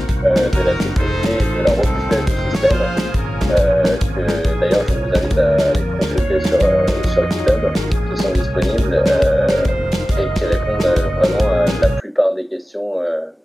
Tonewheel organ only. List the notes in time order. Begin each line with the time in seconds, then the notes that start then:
Already playing: D#3 A#3 C4 F#4
0.96 D#3 A3 F4
2.69 F3 A#3 C#4 G#4
4.44 D#3 A#3 C#4 G#4
5.31 F3 A#3 D4
6.18 D#3 C#4 F4 F#4
7.92 G#3 A#3 C#4 G#4
9.64 D#3 A#3 F4
10.53 F3 A3 D#4 F#4
11.38 G#3 A#3 C#4 G#4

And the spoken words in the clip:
de la sécurité et de la robustesse du système, que d'ailleurs je vous invite à aller consulter sur, sur GitHub, qui sont disponibles et qui répondent vraiment à la plupart des questions